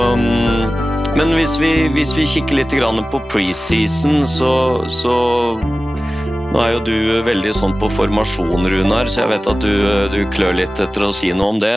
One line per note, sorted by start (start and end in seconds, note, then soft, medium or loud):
0.00 0.43 G1 medium
0.00 0.14 G3 medium
0.00 1.72 G3 medium
0.00 0.14 B3 medium
0.00 0.14 D4 medium
0.00 0.13 A4 loud
0.00 1.73 A4 medium
0.00 1.74 D5 medium
0.00 1.74 G5 medium
0.00 1.75 B5 medium
0.00 0.48 G6 medium
0.14 0.46 B3 soft
0.14 0.77 D4 medium
0.14 0.45 D4 soft
0.14 0.46 A4 medium
0.46 1.72 G1 medium
0.46 0.78 G3 medium
0.46 0.78 B3 medium
0.46 0.78 D4 medium
0.46 0.77 A4 medium
0.46 1.73 B4 medium
0.46 0.80 F6 medium
0.78 1.09 G3 medium
0.78 1.11 B3 medium
0.78 1.43 D4 medium
0.78 1.10 D4 medium
0.78 1.11 A4 medium
0.78 1.46 E6 medium
1.11 1.43 G3 medium
1.11 1.43 B3 medium
1.11 1.44 D4 medium
1.11 1.41 A4 medium
1.11 1.75 D5 medium
1.43 1.76 B3 soft
1.43 1.75 D4 medium
1.43 1.77 D4 soft
1.43 1.76 A4 medium
1.43 1.73 D6 medium
1.76 3.65 C2 medium
1.76 3.65 C3 medium
1.76 3.68 G4 medium
1.76 3.68 D5 soft
1.76 3.68 E5 soft
1.76 3.68 C6 medium
2.07 3.33 G3 soft
2.41 3.66 E4 soft
2.73 3.66 G4 soft
3.69 5.57 E2 medium
3.69 5.58 E3 medium
3.69 5.60 G4 medium
3.69 5.60 B4 medium
3.69 5.60 E5 medium
3.69 5.60 B5 medium
4.02 5.26 B3 soft
4.34 5.58 E4 soft
4.66 5.59 G4 medium
5.61 7.51 D2 medium
5.61 7.51 D3 medium
5.61 7.52 A4 medium
5.61 7.52 D5 medium
5.61 7.52 F5 medium
5.61 8.48 C6 medium
5.94 7.19 A3 soft
6.26 7.51 F4 soft
6.58 7.52 A4 soft
7.54 8.47 G1 medium
7.54 8.49 G3 medium
7.54 9.46 G4 medium
7.54 8.51 C5 medium
7.54 8.50 E5 medium
7.88 8.50 E4 soft
8.20 8.51 G4 soft
8.50 9.12 G1 medium
8.50 9.46 G3 medium
8.50 9.47 B4 soft
8.50 9.47 D5 soft
8.50 9.47 B5 medium
8.84 9.47 D4 soft
8.84 9.14 D5 medium
9.16 9.48 G4 soft
9.16 9.46 A5 medium
9.48 11.38 C2 medium
9.48 11.37 C3 medium
9.48 11.39 G4 medium
9.48 11.39 C5 medium
9.48 11.39 E5 medium
9.48 11.40 A5 medium
9.81 11.06 G3 soft
10.13 11.38 E4 soft
10.46 11.39 G4 soft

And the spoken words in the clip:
um, men hvis vi, hvis vi kikker litt på preseason, så, så Nå er jo du veldig sånn på formasjon, Runar, så jeg vet at du, du klør litt etter å si noe om det.